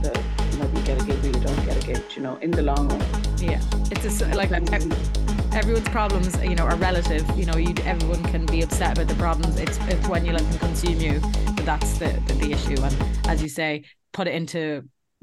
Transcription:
0.04 shaker
0.14 synth arpeggio sound G#3, finger snap, kick, snare, closed hi-hat
0.38 analog synth bass G#1, synth arpeggio sound G#3, snare, closed hi-hat
0.52 snare, shaker
0.62 kick, closed hi-hat
0.75 synth arpeggio sound G#3, snare, closed hi-hat, shaker
0.86 analog synth bass G#1, snare, closed hi-hat
0.99 synth arpeggio sound G#3, closed hi-hat, shaker
1.10 analog synth bass G#1, kick, snare, closed hi-hat
1.23 snare, shaker
1.34 analog synth bass G#1, synth arpeggio sound G#3, closed hi-hat
1.47 analog synth bass F#1, snare, closed hi-hat, shaker
1.52 snare, closed hi-hat
1.57 synth arpeggio sound G#3, kick, snare, closed hi-hat
1.70 snare, closed hi-hat, shaker
1.81 analog synth bass G#1, closed hi-hat
1.95 synth arpeggio sound G#4, snare, shaker
2.53 synth arpeggio sound G#3, kick, closed hi-hat
2.77 analog synth bass G#1, closed hi-hat
2.90 synth arpeggio sound G#3, snare, shaker
3.00 analog synth bass G#1, kick, snare, closed hi-hat
3.13 synth arpeggio sound G#3, snare, shaker
3.24 analog synth bass G#1, closed hi-hat
3.37 analog synth bass F#1, shaker
3.48 synth arpeggio sound G#3, kick, open hi-hat
3.61 shaker
3.72 analog synth bass G#1, synth arpeggio sound G#3, closed hi-hat
3.85 shaker
3.95 finger snap, kick, snare, closed hi-hat
4.09 synth arpeggio sound G#3
4.19 analog synth bass G#1, closed hi-hat
4.33 synth arpeggio sound G#3, closed hi-hat, shaker
4.42 kick, closed hi-hat
4.67 analog synth bass G#1, synth arpeggio sound G#3, closed hi-hat
4.80 shaker
4.91 analog synth bass G#1, synth arpeggio sound G#3, kick, snare, closed hi-hat
5.04 shaker
5.15 analog synth bass G#1, closed hi-hat
5.28 analog synth bass F#1, synth arpeggio sound G#3, snare, shaker
5.38 kick, closed hi-hat
5.51 synth arpeggio sound G#3, closed hi-hat, shaker
5.62 analog synth bass G#1, closed hi-hat
5.76 snare, shaker
5.86 synth arpeggio sound G#3, finger snap, kick
6.10 analog synth bass G#1, synth arpeggio sound G#3, closed hi-hat
6.23 shaker
6.33 kick, closed hi-hat
6.47 synth arpeggio sound G#3
6.58 analog synth bass G#1, closed hi-hat
6.71 synth arpeggio sound G#3, snare, shaker
6.81 analog synth bass G#1, kick, snare, closed hi-hat
6.95 snare, shaker
7.05 analog synth bass G#1, synth arpeggio sound G#3, closed hi-hat
7.18 analog synth bass F#1, shaker
7.28 synth arpeggio sound G#3, kick, open hi-hat
7.42 shaker
7.53 analog synth bass G#1, closed hi-hat
7.66 synth arpeggio sound G#3, shaker
7.77 finger snap, kick, snare, closed hi-hat
7.90 synth arpeggio sound G#3
8.00 analog synth bass G#1, closed hi-hat
8.14 closed hi-hat, shaker
8.24 synth arpeggio sound G#3, kick, closed hi-hat
8.48 analog synth bass G#1, synth arpeggio sound G#3, closed hi-hat
8.61 shaker
8.72 analog synth bass G#1, kick, snare, closed hi-hat
8.85 synth arpeggio sound G#3, closed hi-hat, shaker
8.96 analog synth bass G#1, closed hi-hat
9.09 analog synth bass F#1, synth arpeggio sound G#3, snare, shaker
9.19 kick, closed hi-hat
9.33 closed hi-hat, shaker
9.43 analog synth bass G#1, synth arpeggio sound F#3, closed hi-hat
9.56 snare, shaker
9.66 synth arpeggio sound G#4, finger snap, kick, snare, closed hi-hat
9.80 synth arpeggio sound G#3, snare, shaker
9.90 analog synth bass G#1, closed hi-hat
10.04 synth arpeggio sound G#3, shaker
10.15 kick, closed hi-hat
10.28 synth arpeggio sound G#3
10.38 analog synth bass G#1, closed hi-hat, ride
10.52 snare, shaker
10.62 analog synth bass G#1, synth arpeggio sound G#3, kick, snare, closed hi-hat
10.75 snare, shaker
10.86 analog synth bass G#1, synth arpeggio sound G#3, closed hi-hat, ride
10.99 analog synth bass F#1, shaker
11.09 kick, open hi-hat
11.23 synth arpeggio sound G#3, shaker
11.34 analog synth bass G#1, closed hi-hat, ride
11.47 synth arpeggio sound G#3, shaker
11.57 finger snap, kick, snare, closed hi-hat
11.81 analog synth bass G#1, synth arpeggio sound G#3, closed hi-hat, ride
11.95 closed hi-hat, shaker
12.05 synth arpeggio sound G#3, kick, closed hi-hat
12.28 analog synth bass G#1, closed hi-hat, ride
12.42 synth arpeggio sound G#3, shaker
12.53 analog synth bass G#1, kick, snare, closed hi-hat
12.66 synth arpeggio sound G#3, shaker
12.77 analog synth bass G#1, closed hi-hat, ride
12.90 analog synth bass F#1, snare, shaker
13.00 synth arpeggio sound G#3, kick, closed hi-hat
13.14 closed hi-hat, shaker
13.24 analog synth bass G#1, synth arpeggio sound G#3, closed hi-hat, ride
13.37 snare, shaker

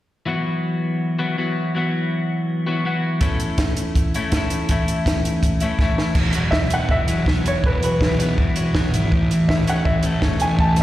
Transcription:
0.26 clean electric guitar E3 F#3 B3 F#4
1.19 clean electric guitar E3 F#3 B3 F#4
1.38 clean electric guitar E3 F#3 B3 F#4
1.75 clean electric guitar E3 F#3 B3 F#4
2.66 clean electric guitar E3 F#3 B3 F#4
2.85 clean electric guitar E3 F#3 B3 F#4
3.21 clean electric guitar A2 E3 A3 C#4 E4, kick, closed hi-hat
3.40 closed hi-hat
3.58 kick, snare, closed hi-hat
3.77 closed hi-hat
3.95 kick, closed hi-hat
4.14 clean electric guitar A2 E3 A3 C#4 E4, closed hi-hat
4.32 clean electric guitar A2 A3, kick, snare, closed hi-hat
4.36 clean electric guitar E3 C#4 E4
4.50 closed hi-hat
4.69 clean electric guitar A2 E3 A3 C#4 E4, kick, closed hi-hat
4.88 closed hi-hat
5.06 kick, snare, closed hi-hat
5.25 closed hi-hat
5.43 kick, closed hi-hat
5.60 clean electric guitar A2 E3 A3 C#4 E4, closed hi-hat
5.79 clean electric guitar A2 E3 A3 C#4 E4, kick, snare
5.98 snare
6.15 picked electric bass E1, clean electric guitar E3, kick, crash
6.33 picked electric bass E1, clean electric guitar F#3, closed hi-hat
6.51 picked electric bass E1, clean electric guitar E3, upright piano E5, kick, snare
6.70 clean electric guitar B3, upright piano F#5, closed hi-hat
6.89 picked electric bass E1, clean electric guitar E3, upright piano E5, kick
7.08 picked electric bass E1, clean electric guitar F#3, closed hi-hat
7.26 picked electric bass B1, clean electric guitar B3, kick, snare
7.46 picked electric bass E1, clean electric guitar E3, upright piano C#5, closed hi-hat
7.64 picked electric bass E1, clean electric guitar E3, upright piano B4, kick
7.82 picked electric bass E1, clean electric guitar F#3, upright piano B4, closed hi-hat
8.01 picked electric bass E1, clean electric guitar E3, kick, snare
8.20 clean electric guitar B3, closed hi-hat
8.38 picked electric bass E1, clean electric guitar E3, kick
8.56 picked electric bass E1, clean electric guitar F#3, closed hi-hat
8.75 picked electric bass B1, clean electric guitar B3, kick, snare
8.93 picked electric bass G#1, clean electric guitar E3, closed hi-hat
9.12 picked electric bass A1, clean electric guitar A2, kick
9.30 picked electric bass A1, closed hi-hat
9.34 clean electric guitar E3
9.48 picked electric bass A1, clean electric guitar E3, upright piano E5, kick, snare
9.67 clean electric guitar C#4, upright piano F#5, closed hi-hat
9.85 picked electric bass A1, clean electric guitar E3, upright piano E5, kick
10.03 picked electric bass A1, clean electric guitar A3, closed hi-hat
10.22 picked electric bass E1, clean electric guitar C#4, kick, snare
10.40 picked electric bass A1, clean electric guitar E3, upright piano G#5, closed hi-hat
10.59 picked electric bass A1, clean electric guitar A2, upright piano A5, kick
10.76 picked electric bass A1, snare, closed hi-hat

